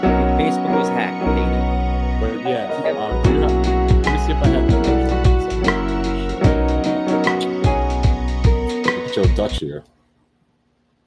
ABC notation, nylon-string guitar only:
X:1
M:4/4
L:1/16
Q:"Swing 16ths" 1/4=75
K:B
V:1 name="Nylon-string guitar"
z16 | F2 F2 G2 E2 =D F F2 E2 z2 | D2 D2 F2 G4 A2 B2 z2 |]